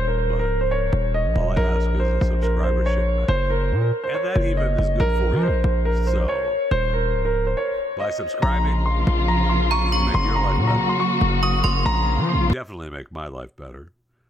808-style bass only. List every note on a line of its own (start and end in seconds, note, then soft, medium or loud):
0.00 0.41 D#1 loud
0.39 0.90 C#1 loud
0.93 1.26 D#1 loud
1.25 1.35 A#1 loud
1.36 1.56 D#1 loud
1.57 2.19 A#1 loud
2.21 3.24 A#1 loud
3.28 3.73 F#1 loud
3.71 3.92 A#2 loud
4.35 4.77 F#1 loud
4.78 4.99 F#1 loud
5.00 5.33 A#1 loud
5.32 5.49 F3 loud
5.48 5.63 A#1 loud
5.64 6.26 A#1 loud
6.71 7.16 D#1 loud
7.14 7.55 C#1 medium
8.43 9.04 A#1 loud
9.07 10.10 A#1 loud
10.14 10.58 F#1 loud
10.57 10.77 A#2 loud
11.21 11.62 F#1 loud
11.64 11.85 F#1 loud
11.85 12.19 A#1 loud
12.18 12.35 F3 loud
12.34 12.49 A#1 medium
12.50 12.53 A#1 loud